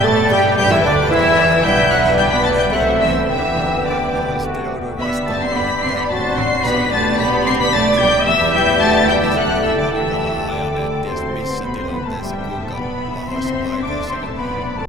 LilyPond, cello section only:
\new Staff \with { instrumentName = "Cello section" } { \time 3/4 \key g \major \tempo 4 = 110 a8 g8 g16 e16 d8 e4 | g8 fis8 g16 b16 a16 g16 fis8 e8 | e4 d4 r4 | b8 a16 c'16 b8 c'16 b16 a8 c'8 |
b8 a8 b8 c'16 b16 a8 g8 | e8 g8 a8 g16 e16 fis8 e16 d16 | e4 d4 c'4 | b16 c'16 b16 a16 g8. a16 b4 |
c'4 d'8 c'16 a16 b8. a16 | }